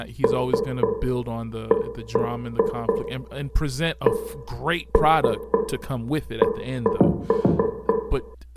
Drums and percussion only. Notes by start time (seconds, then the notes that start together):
0.24 cross-stick
0.53 cross-stick
0.83 cross-stick
1.71 cross-stick
2.15 cross-stick
2.59 cross-stick
2.89 cross-stick
4.06 cross-stick
4.95 cross-stick
5.24 cross-stick
5.54 cross-stick
6.42 cross-stick
6.86 cross-stick
7.01 kick
7.30 cross-stick
7.45 kick
7.59 cross-stick
7.89 cross-stick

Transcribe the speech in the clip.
I, he's always going to build on the the drama and the conflict and, and present a f- great product to come with it at the end though but